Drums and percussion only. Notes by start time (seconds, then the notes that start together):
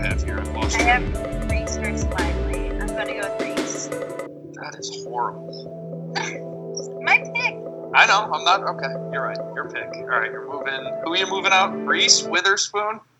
0.03 closed hi-hat
0.11 kick, cross-stick, closed hi-hat
0.28 closed hi-hat
0.38 cross-stick
0.45 closed hi-hat
0.55 cross-stick
0.63 kick, snare
0.72 open hi-hat
0.80 cross-stick, snare, closed hi-hat
0.97 cross-stick
1.07 kick
1.15 open hi-hat
1.25 cross-stick
1.32 open hi-hat
1.42 cross-stick, closed hi-hat
1.49 kick, closed hi-hat
1.67 cross-stick, closed hi-hat
1.84 cross-stick, closed hi-hat
2.01 kick
2.11 cross-stick, open hi-hat
2.19 snare, closed hi-hat
2.29 cross-stick
2.53 cross-stick, closed hi-hat
2.71 cross-stick
2.81 closed hi-hat
2.88 closed hi-hat
2.98 cross-stick
3.00 cross-stick
3.03 cross-stick
3.06 cross-stick, closed hi-hat
3.09 cross-stick
3.11 cross-stick
3.19 cross-stick, closed hi-hat
3.40 cross-stick, snare
3.50 open hi-hat
3.58 cross-stick, snare, closed hi-hat
3.75 cross-stick, closed hi-hat
3.92 cross-stick, open hi-hat
4.02 cross-stick
4.10 open hi-hat
4.19 cross-stick, closed hi-hat
4.37 cross-stick
4.62 cross-stick
4.79 cross-stick
5.06 cross-stick
5.23 cross-stick
5.48 cross-stick
5.66 cross-stick
5.93 cross-stick
6.10 cross-stick
6.35 cross-stick
6.53 cross-stick
6.79 cross-stick
6.97 cross-stick
7.22 cross-stick
7.39 cross-stick
7.66 cross-stick
7.84 cross-stick
8.08 cross-stick
8.26 cross-stick
8.53 cross-stick
8.55 cross-stick
8.58 cross-stick
8.65 cross-stick
8.95 cross-stick
9.12 cross-stick
9.40 cross-stick
9.57 cross-stick
9.92 cross-stick
10.16 cross-stick
10.34 cross-stick
10.61 cross-stick
10.79 cross-stick
11.03 cross-stick
11.21 cross-stick
11.48 cross-stick
11.65 cross-stick
11.90 cross-stick
12.07 cross-stick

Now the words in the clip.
have here? I've lost I track. have Reese versus Lively. I'm going to go with Reese. That is horrible. My pick. I know. I'm not okay. You're right. Your pick. All right. You're moving. Who are you moving out? Reese Witherspoon.